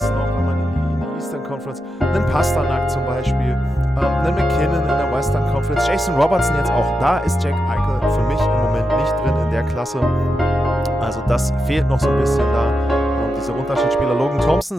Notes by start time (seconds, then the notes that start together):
0.01 G#1 G#3 A#3 C4 C5
0.39 F2
0.76 D#2
1.01 G#3 A#3 C4
2.00 F1 C3 F4 G#4 C5 D#5 F5
2.39 F1 F4 G#4 C5 D#5 F5
2.63 F4 G#4 C5 D#5 F5
3.26 C2
3.77 C2
4.01 C#2 G#2 F4 G#4 C5 C#5 F5
4.38 C#2 F4 G#4 C5 C#5 F5
4.88 F4 G#4 C5 C#5 F5
5.26 G#1
5.76 A#1 F4 G#4 A#4 D5 F5
6.39 A#1 F4 G#4 A#4 D5 F5
6.64 F4 G#4 A#4 C5 G#5
6.71 D5
7.27 F2
7.52 F5 A#5
7.76 G1 G#5 D6
8.02 G#1 D#4 G#4 A#4 C5 D#5
8.39 G#1 D#4 G#4 A#4 C5 D#5
8.90 D#4 G#4 A#4 C5 D#5
9.27 D#2
10.01 F1 C3 D#4 F4 G#4 C5 D#5
10.39 F1 D#4 F4 G#4 C5 F5
10.64 D#4 F4 G#4 C5 F5
11.26 C2
11.77 C2
12.01 C#2 G#2 C#4 F4 G#4 C5 C#5
12.39 C#2 C#4 F4 G#4 C5 D#5
12.89 C#4 F4 G#4 C5 C#5
13.26 G#1
13.76 A#1 D4 F4 G#4 A#4 D5
14.38 A#1 D4 F4 G#4 A#4 D5